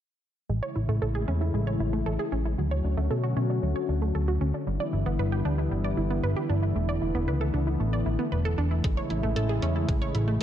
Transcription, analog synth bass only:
0.50 A1
0.76 A1
0.88 A1
1.02 A1
1.28 E2
1.54 A1
1.80 A1
2.06 A1
2.32 A1
2.58 D2
2.84 D2
2.98 D2
3.10 B2
3.37 B2
3.63 D2
3.89 D2
4.15 D2
4.41 D2
4.67 G1
4.93 G1
5.06 G1
5.19 G1
5.45 D2
5.71 G1
5.97 G1
6.23 G1
6.50 G1
6.76 E1
7.02 E1
7.15 E1
7.27 C#2
7.54 C#2
7.80 A1
8.06 A1
8.32 E1
8.58 E1
8.84 A1
9.10 A1
9.23 A1
9.36 A1
9.62 E2
9.89 A1
10.15 A1

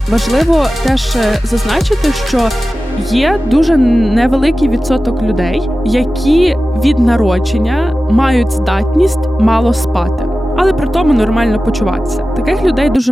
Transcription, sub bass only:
Already playing: D#1
0.53 D#1
0.65 D#1
0.88 D#1
1.69 D#1
1.81 D#1
2.39 D#1
2.51 D#1
2.74 F1
6.46 C2
10.18 F1

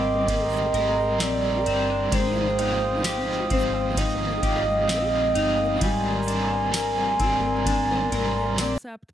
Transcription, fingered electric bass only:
Already playing: G#1
0.74 G#1
1.20 A#1
1.66 G1
2.12 G#1
3.51 G#1
4.43 G#1
4.89 A#1
5.35 G1
5.81 G#1
7.20 G#1
8.12 G#1
8.58 A#1

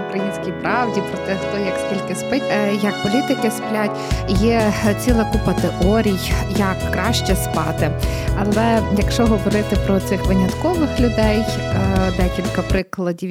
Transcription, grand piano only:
Already playing: G#3 E4 F#4 G#4 B4 C#5 D5
0.17 E3 G#3 C#4 E4 B4
0.42 G#3 C#4 E4 B4
0.67 G#3 C#4 E4 G#4
0.92 G#3 C#4 E4 B4
1.16 G#3 C#4 E4 B4
1.41 G#3 C#4 E4 B4
1.65 G#3 C#4 E4 B4
1.90 C#3 A3 C#4 F#4 C#5
2.39 A3 C#4 F#4 C#5
2.63 A3 C#4 F#4 C#5
2.88 A3 C#4 F#4 C#5
3.12 A3 C#4 F#4 C#5
3.37 A3 C#4 F#4 B4
3.61 A3 C#4 F#4 E5
3.86 A3 C#4 F#4 G#4
4.10 A2 E3 A3 E4 F#4 C#5
4.35 A3 E4 F#4 C#5
4.59 A3 E4 F#4 C#5
4.84 A3 E4 F#4 C#5
5.08 A3 E4 F#4 C#5
5.33 A3 E4 F#4 C#5
5.57 A3 E4 F#4 C#5
5.82 B2 G#3 E4 F#4 B4
6.31 G#3 E4 F#4 B4
6.55 G#3 E4 F#4 C#5
6.79 G#3 E4 F#4 B4
7.04 G#3 E4 F#4 B4
7.29 G#3 E4 F#4 B4
7.53 G#3 E4 F#4 B4
7.77 G#3 E4 F#4 D5
8.02 E3 G#3 C#4 E4 B4
8.27 G#3 C#4 E4 B4
8.51 G#3 C#4 E4 B4
8.76 G#3 C#4 E4 B4
9.01 G#3 C#4 E4 B4
9.25 G#3 C#4 E4 B4
9.49 G#3 C#4 E4 B4
9.75 B2 G#3 B3 E4 B4
10.24 G#3 B3 E4 D5
10.49 G#3 B3 E4 B4
10.74 G#3 B3 E4 B4
10.98 G#3 B3 E4
11.22 G#3 B3 E4 B4
11.46 G#3 B3 E4 B4
11.71 G#3 B3 E4 D5
11.96 A2 G#3 C#4 E4 C#5
12.21 G#3 C#4 E4 C#5
12.45 G#3 C#4 E4 C#5
12.69 G#3 C#4 E4 C#5

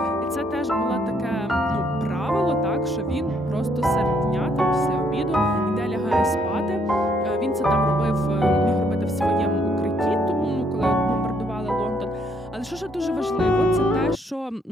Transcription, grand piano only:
Already playing: F2 G3 A3 C4 E4 C5 D5 F5 G5 A5 A#5 C6 D6
0.12 G4
0.32 A4
0.51 E4
0.69 A3 E5 A5 C6 E6
0.90 G3
1.11 C3
1.31 G3
1.50 F2 F5 A#5 D6 F6
1.71 D3
1.91 A3
2.10 C4
2.28 E4 C5 F5 A5 C6
2.49 D4
2.68 A4
2.89 E4
3.07 F2
3.27 D3
3.46 A3
3.65 B3
3.83 B1 B4 E5 G5 B5
4.02 D3
4.22 A3
4.41 C#4
4.59 F#4 C#5 F#5 A5 C#6
4.79 D4
4.98 A4
5.17 F#4
5.34 G#2 D#5 G#5 B5 D#6
5.55 F#3
5.74 G#3
5.94 B3
6.11 F2 A#4 D#5 G5 A#5
6.33 F3
6.52 G#3
6.71 D#4
6.89 G4 C5 F5 G#5 C6
7.09 F4
7.28 G#4
7.47 G4
7.64 D2 D5 G5 B5 D6
7.85 F3
8.04 A3
8.23 D4
8.42 F#2 F#4 B4 D5 F#5
8.63 F#3
8.83 A3
9.03 C#4
9.21 E4 G#4 C#5 E5 G#5
9.41 C#4
9.61 A3
9.80 E4
9.99 A3 A4 D5 F#5 A5
10.20 F#3
10.41 C#3
10.62 F#3
10.79 B1 F#3 A3 C#4 C#6
10.83 D#4 C#5 F#5 A5
11.68 B4 E5 G5 B5
13.38 A1
13.59 F#3
13.80 C#4
13.99 E4

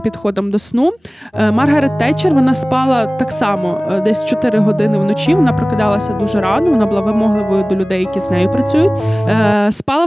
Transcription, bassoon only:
Already playing: E4
1.34 G#3
2.33 C4
3.31 D#4
4.79 C#4
5.26 B3
6.20 A3
7.11 G#3
8.05 C#4
9.00 A3

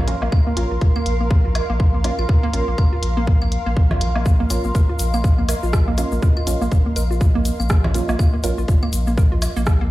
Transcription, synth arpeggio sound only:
0.22 A#3
0.47 A#3
0.71 F4
0.96 A#3
1.20 A#3
1.45 F4
1.70 A#3
1.94 A#3
2.19 F4
2.43 A#3
2.68 A#3
2.93 F4
3.17 A#3
3.42 A#3
3.66 A#3
3.91 F4
4.16 A#3
4.40 A#3
4.65 A#3
4.75 A#4
4.89 F4
5.14 A#3
5.38 A#3
5.49 A#4
5.63 F4
5.88 A#3
6.12 A#3
6.23 A#4
6.37 F4
6.61 A#3
6.86 A#3
6.96 A#4
7.11 F4
7.35 A#3
7.60 A#3
7.70 A#4
7.84 F4
8.09 A#3
8.34 A#3
8.44 A#4
8.58 F4
8.83 A#3
9.07 A#3
9.18 A#4
9.32 F4
9.56 A#3
9.81 A#3

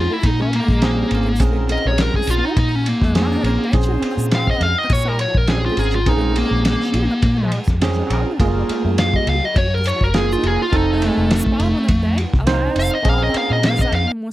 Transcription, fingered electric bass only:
0.24 A#2
0.69 A#1
1.11 G#1
1.40 A#1
1.85 A#1
2.27 A#1
2.57 A#2
3.02 F2
3.43 A#1
3.73 A#1
4.17 A#2
4.60 F2
4.90 A#2
5.35 A#1
5.77 G#1
6.06 A#1
6.51 A#1
6.94 A#1
7.23 A#2
7.68 F2
8.10 A#1
8.39 F#1
8.69 muted fingered electric bass stroke
8.85 F#2
9.27 C#2
9.56 F#2
10.01 F#1
10.43 F1
10.73 F1
11.17 F1
11.60 F1
11.89 F2
12.33 C2
12.76 F1
13.05 A#1
13.34 muted fingered electric bass stroke
13.50 A#2
13.92 F2

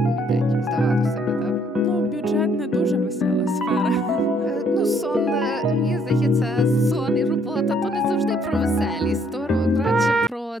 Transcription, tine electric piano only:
Already playing: D#4 F#4 A#4
0.05 F5
0.18 F#5
0.29 B2 G#3 C#4 D#4 F#4 A#4 B4
0.41 C#5
0.55 F#5
0.67 G#5
0.77 B2 G#3 C#4 D#4 F#4 B4 G5
0.90 F#5
1.05 E5
1.18 D#5
1.27 G#3 C#4 E4 F#4 B4
1.75 G#3 C#4 E4 F#4 B4
2.24 G#3 C#4 E4 F#4 G#4
2.72 F#3 B3 D4 F#4 B4
3.20 F#3 B3 D4 F#4 D5
3.47 A#5
3.61 B5
3.67 F#3 B3 D4 F#4 B4 C#6
3.77 B5
3.83 A#5
3.97 F#5
4.09 E5
4.18 G#3 C#4 E4 F#4 B4
4.44 B4
4.55 A#4
4.66 G#3 C#4 E4 F#4 B4
4.79 G#4
4.93 A#4
5.05 B4
5.14 G#3 C#4 E4 F#4 A#4 E5
5.27 G#5
5.42 B5
5.52 A#5
5.63 B2 G#3 C#4 D#4 F#4 A#4 D#5
6.10 B2 G#3 C#4 D#4 F#4 A#4
6.58 B2 G#3 C#4 D#4 F#4 B4
7.08 G#3 C#4 E4 F#4 B4
7.55 G#3 C#4 E4 F#4 C#5
7.71 A#5
7.82 G5
7.93 G#5
8.04 G#3 C#4 E4 F#4 C#5
8.31 E5
8.44 D#5
8.52 E2 G#3 C#4 D#4 F#4 B4 E5
8.64 F#5
8.78 G#5
8.90 A#5
9.01 E2 G#3 C#4 D#4 F#4 B4
9.49 F2 A3 D4 D#4 G4 C5
9.85 A#2 G#3 D4 F4 G4 C5
10.22 A#2 G#3 D4 F4 G4 A#4

